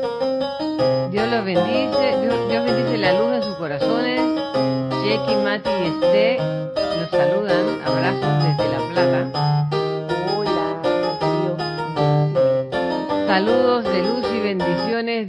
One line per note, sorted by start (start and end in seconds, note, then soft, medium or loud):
0.00 0.37 D#3 medium
0.00 0.21 A#3 medium
0.00 0.37 D#5 medium
0.21 0.40 C4 soft
0.41 0.59 C#4 medium
0.60 0.78 D#4 medium
0.79 1.02 C3 medium
0.79 1.02 G#4 medium
1.17 1.40 A#2 medium
1.17 1.40 G4 medium
1.17 1.40 A#4 medium
1.55 2.27 G#2 medium
1.55 1.73 F4 medium
1.55 1.78 C5 medium
1.74 1.92 D#4 medium
1.93 2.10 C#4 medium
1.93 2.16 G#4 medium
2.12 2.30 C4 medium
2.30 2.53 A#2 medium
2.30 2.48 A#3 medium
2.30 2.53 A#4 medium
2.50 2.67 C#4 medium
2.67 2.90 C3 medium
2.67 2.85 F4 medium
2.67 2.90 G#4 medium
2.87 3.04 D#4 medium
3.04 3.76 C#3 medium
3.04 3.76 C#4 medium
3.04 3.27 A#4 medium
3.42 3.65 C#5 medium
3.81 4.52 D#3 medium
3.81 4.03 C4 medium
3.81 4.03 C5 medium
4.17 4.34 D#4 medium
4.17 4.40 A#4 medium
4.36 4.53 C#4 medium
4.54 5.25 C3 medium
4.54 4.77 C4 medium
4.54 4.76 G#4 medium
4.91 5.09 D#4 medium
4.91 5.13 G4 medium
5.09 5.27 C#4 medium
5.27 5.50 G#3 medium
5.27 5.51 C4 medium
5.27 5.50 G#4 medium
5.65 5.88 G3 medium
5.65 5.83 C#4 medium
5.65 5.88 A#4 medium
5.84 6.01 D#4 medium
6.02 6.25 F3 medium
6.02 6.73 C4 medium
6.02 6.73 C5 medium
6.38 6.61 D#3 medium
6.76 6.99 G3 medium
6.76 6.99 D#4 medium
6.76 6.80 D#5 medium
6.83 6.89 F5 medium
6.91 7.04 D#5 medium
7.12 7.35 F3 medium
7.12 7.35 F4 medium
7.12 7.35 D5 medium
7.49 7.72 D#3 medium
7.49 7.72 G4 medium
7.49 7.67 C5 medium
7.67 7.85 A#4 medium
7.86 8.09 C3 medium
7.86 8.09 D#4 medium
7.86 8.04 G#4 medium
8.04 8.22 G4 medium
8.22 8.45 D3 medium
8.22 8.41 F4 medium
8.40 8.59 G#4 medium
8.59 8.82 A#2 medium
8.59 8.82 D#4 medium
8.59 8.77 C5 medium
8.78 8.96 A#4 medium
8.95 9.19 C3 medium
8.95 9.19 F4 medium
8.95 9.34 G#4 medium
9.34 9.58 D3 medium
9.34 9.58 G#4 medium
9.72 10.45 D#3 medium
9.72 9.95 G4 medium
10.09 10.32 F4 medium
10.09 10.28 A#4 medium
10.27 10.46 G#4 medium
10.46 10.69 G3 medium
10.46 10.69 D#4 medium
10.46 10.69 G4 medium
10.84 11.07 F3 medium
10.84 11.07 D4 medium
10.84 11.02 A#4 medium
11.03 11.21 G#4 medium
11.21 11.94 D#3 medium
11.21 11.45 D#4 medium
11.21 11.44 G4 medium
11.59 11.82 F4 medium
11.59 11.77 G#4 medium
11.78 11.96 A#4 medium
11.96 12.20 D3 medium
11.96 12.70 G4 medium
12.35 12.58 C3 medium
12.72 12.96 F2 medium
12.72 12.91 F4 medium
12.72 13.46 D5 medium
12.90 13.09 D#4 medium
13.09 13.33 G2 medium
13.09 13.28 D4 medium
13.27 13.46 D#4 medium
13.47 13.71 G#2 medium
13.47 13.71 F4 medium
13.47 14.20 C5 medium
13.85 14.08 F2 medium
13.85 14.03 G4 medium
14.04 14.22 G#4 medium
14.23 14.46 G2 medium
14.23 14.46 G4 medium
14.23 14.46 A#4 medium
14.60 14.83 F2 medium
14.60 14.78 A#4 medium
14.60 14.94 D5 medium
14.78 14.94 G#4 medium